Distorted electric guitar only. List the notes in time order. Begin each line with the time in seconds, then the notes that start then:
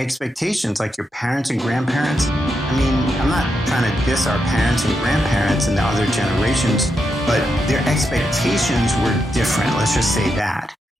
2.18 D3 A3 D4
2.48 D3 A3 D4
2.78 G2 D3 G3
3.08 G2 D3 G3
3.39 A#2 F3 A#3
3.69 A#2 F3 A#3
3.97 C3 G3 C4
4.28 C3 G3 C4
4.59 D3 A3 D4
4.87 D3 A3 D4
5.18 G2 D3 G3
5.48 G2 D3
5.78 A#2 F3 A#3
6.08 A#2 F3 A#3
6.38 C3 G3 C4
6.67 C3 G3
6.97 D3 A3 D4
7.27 D3 A3 D4
7.57 G2 D3 G3
7.87 G2 D3
8.17 A#2 F3 A#3
8.48 A#2 F3 A#3
8.77 C3 G3 C4
9.06 C3 G3
9.36 D3 A3 D4
9.65 D3 A3 D4
9.95 G2 D3 G3
10.25 G2 D3